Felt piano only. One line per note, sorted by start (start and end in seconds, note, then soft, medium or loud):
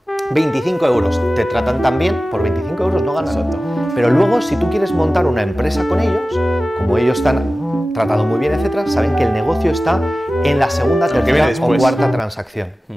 0.94 1.14 D4 medium
1.22 1.63 F#4 medium
1.79 2.20 E4 medium
2.35 2.77 G4 medium
2.92 3.13 G4 medium
3.20 3.41 D4 medium
3.48 3.69 E4 medium
3.77 3.98 C#4 medium
4.04 4.26 D4 medium
4.33 4.54 D4 medium
4.61 4.82 E4 medium
4.89 5.10 D4 medium
5.18 5.60 F#4 medium
5.74 6.16 D4 medium
6.31 6.73 F#4 medium
6.88 7.09 F#4 medium
7.17 7.38 C#4 medium
7.44 7.65 D4 medium
7.73 7.94 C#4 medium
8.02 8.23 D4 medium
8.30 8.51 D4 medium
8.57 8.79 E4 medium
8.86 9.07 D4 medium
9.14 9.56 F#5 medium
9.71 10.13 E4 medium
10.28 10.70 G4 medium
10.84 11.05 G4 medium
11.13 11.34 D4 medium
11.41 11.62 E4 medium
11.69 11.90 C#4 medium
11.97 12.18 D4 medium